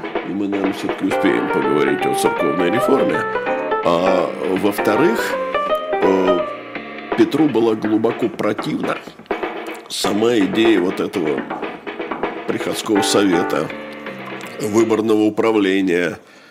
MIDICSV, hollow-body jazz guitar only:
0, 0, Header, 1, 2, 480
1, 0, Start_track
1, 0, Key_signature, -2, "major"
1, 0, Tempo, 365854
1, 1652, Time_signature, 4, 2, 24, 8
1, 19650, End_track
2, 0, Start_track
2, 0, Title_t, "Hollow-body jazz guitar"
2, 0, Program_c, 0, 26
2, 1456, Note_on_c, 0, 58, 62
2, 1464, Note_on_c, 0, 62, 62
2, 1469, Note_on_c, 0, 67, 59
2, 1473, Note_on_c, 0, 72, 61
2, 1962, Note_off_c, 0, 72, 0
2, 1968, Note_on_c, 0, 70, 76
2, 2088, Note_off_c, 0, 58, 0
2, 2092, Note_off_c, 0, 62, 0
2, 2094, Note_off_c, 0, 67, 0
2, 2134, Note_off_c, 0, 70, 0
2, 2152, Note_on_c, 0, 69, 78
2, 2437, Note_off_c, 0, 69, 0
2, 2461, Note_on_c, 0, 66, 83
2, 2621, Note_off_c, 0, 66, 0
2, 2636, Note_on_c, 0, 67, 83
2, 2920, Note_off_c, 0, 67, 0
2, 2958, Note_on_c, 0, 70, 82
2, 3110, Note_off_c, 0, 70, 0
2, 3139, Note_on_c, 0, 74, 77
2, 3395, Note_on_c, 0, 55, 61
2, 3403, Note_on_c, 0, 60, 60
2, 3412, Note_off_c, 0, 74, 0
2, 3628, Note_on_c, 0, 76, 69
2, 3897, Note_off_c, 0, 76, 0
2, 3921, Note_on_c, 0, 72, 75
2, 4019, Note_off_c, 0, 55, 0
2, 4023, Note_off_c, 0, 60, 0
2, 4072, Note_off_c, 0, 72, 0
2, 4118, Note_on_c, 0, 69, 85
2, 4382, Note_off_c, 0, 69, 0
2, 4394, Note_on_c, 0, 71, 89
2, 4537, Note_on_c, 0, 50, 67
2, 4544, Note_on_c, 0, 54, 64
2, 4549, Note_on_c, 0, 63, 85
2, 4550, Note_on_c, 0, 60, 73
2, 4575, Note_off_c, 0, 71, 0
2, 4575, Note_on_c, 0, 72, 83
2, 4810, Note_off_c, 0, 50, 0
2, 4813, Note_off_c, 0, 54, 0
2, 4816, Note_off_c, 0, 60, 0
2, 4816, Note_off_c, 0, 63, 0
2, 4850, Note_off_c, 0, 72, 0
2, 4870, Note_on_c, 0, 69, 94
2, 4967, Note_off_c, 0, 69, 0
2, 5332, Note_on_c, 0, 55, 58
2, 5333, Note_on_c, 0, 60, 70
2, 5343, Note_on_c, 0, 70, 68
2, 5344, Note_on_c, 0, 65, 74
2, 5486, Note_off_c, 0, 55, 0
2, 5486, Note_off_c, 0, 60, 0
2, 5491, Note_off_c, 0, 70, 0
2, 5492, Note_off_c, 0, 65, 0
2, 6274, Note_on_c, 0, 55, 71
2, 6276, Note_on_c, 0, 60, 74
2, 6282, Note_on_c, 0, 65, 71
2, 6284, Note_on_c, 0, 70, 67
2, 6490, Note_off_c, 0, 70, 0
2, 6506, Note_on_c, 0, 70, 85
2, 6777, Note_off_c, 0, 70, 0
2, 6800, Note_on_c, 0, 71, 80
2, 6899, Note_off_c, 0, 55, 0
2, 6900, Note_off_c, 0, 60, 0
2, 6903, Note_off_c, 0, 65, 0
2, 6986, Note_off_c, 0, 71, 0
2, 6986, Note_on_c, 0, 72, 79
2, 7257, Note_off_c, 0, 72, 0
2, 7274, Note_on_c, 0, 74, 91
2, 7429, Note_off_c, 0, 74, 0
2, 7471, Note_on_c, 0, 75, 97
2, 7739, Note_off_c, 0, 75, 0
2, 7775, Note_on_c, 0, 67, 63
2, 7892, Note_on_c, 0, 53, 57
2, 7898, Note_on_c, 0, 59, 63
2, 7899, Note_off_c, 0, 67, 0
2, 7904, Note_on_c, 0, 63, 62
2, 7905, Note_on_c, 0, 68, 69
2, 7929, Note_off_c, 0, 68, 0
2, 7934, Note_on_c, 0, 71, 75
2, 8210, Note_off_c, 0, 71, 0
2, 8230, Note_on_c, 0, 75, 104
2, 8374, Note_off_c, 0, 53, 0
2, 8377, Note_off_c, 0, 59, 0
2, 8380, Note_off_c, 0, 63, 0
2, 8400, Note_off_c, 0, 75, 0
2, 8400, Note_on_c, 0, 74, 82
2, 8575, Note_off_c, 0, 74, 0
2, 16996, Note_on_c, 0, 53, 50
2, 17006, Note_on_c, 0, 57, 47
2, 17010, Note_on_c, 0, 62, 58
2, 17017, Note_on_c, 0, 67, 64
2, 17274, Note_off_c, 0, 53, 0
2, 17279, Note_off_c, 0, 57, 0
2, 17281, Note_off_c, 0, 62, 0
2, 17284, Note_off_c, 0, 67, 0
2, 17480, Note_on_c, 0, 53, 45
2, 17489, Note_on_c, 0, 57, 40
2, 17491, Note_on_c, 0, 62, 44
2, 17500, Note_on_c, 0, 67, 44
2, 17756, Note_off_c, 0, 53, 0
2, 17761, Note_off_c, 0, 57, 0
2, 17762, Note_off_c, 0, 62, 0
2, 17766, Note_off_c, 0, 67, 0
2, 19650, End_track
0, 0, End_of_file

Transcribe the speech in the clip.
И мы, наверное, все-таки успеем поговорить о церковной реформе. А во-вторых, э, Петру была глубоко противна сама идея вот этого приходского совета, выборного управления.